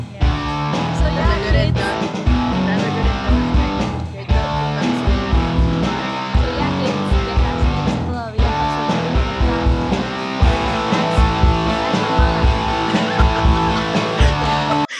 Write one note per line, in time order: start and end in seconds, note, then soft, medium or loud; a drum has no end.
0.21 0.72 D3 loud
0.21 0.72 A3 loud
0.21 0.73 D4 loud
0.21 kick loud
0.21 open hi-hat medium
0.48 open hi-hat medium
0.73 1.23 E2 medium
0.73 1.23 B2 loud
0.73 1.24 E3 loud
0.73 snare loud
0.73 open hi-hat medium
0.99 kick medium
0.99 open hi-hat medium
1.24 1.49 C3 medium
1.24 1.49 G3 loud
1.24 1.50 C4 loud
1.24 kick medium
1.24 open hi-hat medium
1.50 1.70 E2 medium
1.50 1.71 B2 medium
1.50 kick medium
1.50 open hi-hat medium
1.75 2.00 A2 medium
1.75 2.00 E3 medium
1.75 2.01 A3 loud
1.75 snare medium
2.01 muted distorted electric guitar stroke medium
2.01 snare medium
2.14 snare medium
2.26 2.51 E2 loud
2.26 2.51 B2 medium
2.26 2.52 E3 loud
2.26 kick loud
2.26 open hi-hat medium
2.52 2.77 F#2 loud
2.52 2.77 C#3 medium
2.52 2.77 F#3 loud
2.52 open hi-hat medium
2.77 3.03 G2 loud
2.77 3.03 D3 medium
2.77 3.03 G3 loud
2.77 snare loud
2.77 open hi-hat medium
3.03 3.28 C3 loud
3.03 3.29 G3 loud
3.03 3.29 C4 loud
3.03 kick medium
3.03 open hi-hat medium
3.28 3.53 E2 medium
3.28 3.53 B2 medium
3.28 3.54 E3 medium
3.28 kick medium
3.28 open hi-hat medium
3.54 3.79 G2 loud
3.54 3.79 D3 loud
3.54 3.79 G3 loud
3.54 kick medium
3.54 open hi-hat medium
3.79 4.00 E2 medium
3.79 4.00 B2 medium
3.79 snare loud
3.79 open hi-hat medium
4.05 open hi-hat medium
4.29 4.81 D3 loud
4.29 4.81 A3 medium
4.29 4.81 D4 loud
4.29 kick loud
4.29 open hi-hat medium
4.56 open hi-hat medium
4.81 5.06 E2 medium
4.81 5.06 B2 loud
4.81 5.07 E3 loud
4.81 snare loud
4.81 open hi-hat medium
5.06 5.32 C3 loud
5.06 5.32 G3 loud
5.06 5.32 C4 loud
5.06 kick medium
5.06 open hi-hat medium
5.31 5.82 E2 medium
5.31 5.82 B2 loud
5.31 5.83 E3 medium
5.31 kick medium
5.31 open hi-hat medium
5.58 kick medium
5.58 open hi-hat medium
5.71 snare soft
5.82 6.33 C3 medium
5.82 6.34 G3 medium
5.82 6.34 C4 loud
5.82 snare loud
5.82 open hi-hat medium
6.09 open hi-hat medium
6.34 6.59 E2 loud
6.34 6.59 B2 medium
6.34 6.60 E3 loud
6.34 kick loud
6.34 open hi-hat medium
6.60 6.84 F#2 medium
6.60 6.85 C#3 loud
6.60 6.85 F#3 loud
6.60 open hi-hat medium
6.84 7.10 G2 medium
6.84 7.10 D3 medium
6.84 7.10 G3 loud
6.84 snare loud
6.84 open hi-hat medium
7.10 7.35 C3 loud
7.10 7.36 G3 loud
7.10 7.36 C4 loud
7.10 kick medium
7.10 open hi-hat medium
7.36 7.61 E2 loud
7.36 7.61 B2 medium
7.36 7.62 E3 loud
7.36 kick medium
7.36 open hi-hat medium
7.62 7.87 G2 loud
7.62 7.87 D3 loud
7.62 7.87 G3 loud
7.62 kick medium
7.62 open hi-hat medium
7.75 snare soft
7.87 8.08 E2 medium
7.87 8.08 B2 medium
7.87 snare loud
7.87 open hi-hat medium
8.13 open hi-hat medium
8.38 8.88 D3 loud
8.38 8.89 A3 loud
8.38 8.89 D4 loud
8.38 kick loud
8.38 open hi-hat medium
8.64 open hi-hat medium
8.88 9.14 E2 loud
8.88 9.13 B2 loud
8.88 9.14 E3 loud
8.88 snare loud
8.88 open hi-hat medium
9.13 9.39 C3 medium
9.13 9.39 G3 loud
9.13 9.40 C4 loud
9.13 kick medium
9.13 open hi-hat medium
9.40 9.90 E2 medium
9.40 9.91 B2 loud
9.40 9.91 E3 loud
9.40 kick medium
9.40 open hi-hat medium
9.66 kick loud
9.66 open hi-hat medium
9.79 snare soft
9.91 10.40 C3 medium
9.91 10.41 G3 medium
9.91 10.42 C4 medium
9.91 snare loud
9.91 open hi-hat medium
10.18 open hi-hat medium
10.40 10.91 A2 loud
10.40 10.69 E3 loud
10.40 10.65 A3 loud
10.40 kick loud
10.40 crash loud
10.66 10.93 E3 medium
10.66 10.94 A3 medium
10.66 open hi-hat medium
10.91 11.43 A2 loud
10.91 11.19 E3 loud
10.91 11.16 A3 loud
10.91 snare loud
10.91 open hi-hat medium
11.17 11.70 E3 medium
11.17 11.67 A3 medium
11.17 kick medium
11.17 open hi-hat medium
11.43 kick loud
11.43 open hi-hat medium
11.67 11.93 E3 medium
11.67 11.96 A3 medium
11.67 open hi-hat medium
11.92 12.41 A2 medium
11.92 12.43 E3 medium
11.92 12.45 A3 medium
11.92 snare loud
11.92 open hi-hat medium
12.19 kick loud
12.19 open hi-hat medium
12.42 12.92 A2 loud
12.42 12.70 E3 loud
12.42 12.68 A3 loud
12.42 kick loud
12.42 open hi-hat medium
12.68 12.94 E3 medium
12.68 12.96 A3 medium
12.68 open hi-hat medium
12.93 13.45 A2 loud
12.93 13.21 E3 loud
12.93 13.19 A3 loud
12.93 snare loud
12.93 open hi-hat medium
13.19 13.71 E3 medium
13.19 13.68 A3 medium
13.19 kick medium
13.19 open hi-hat medium
13.45 kick loud
13.45 open hi-hat medium
13.69 13.94 E3 medium
13.69 13.96 A3 medium
13.69 open hi-hat medium
13.94 14.18 A2 medium
13.94 14.19 E3 medium
13.94 14.19 A3 medium
13.94 snare loud
13.94 open hi-hat medium
14.19 14.44 D3 medium
14.19 14.46 A3 medium
14.19 14.47 D4 medium
14.19 kick loud
14.19 open hi-hat medium
14.44 14.85 D3 loud
14.44 14.72 A3 loud
14.44 14.69 D4 loud
14.44 crash loud
14.69 14.85 A3 medium
14.69 14.85 D4 medium
14.69 open hi-hat medium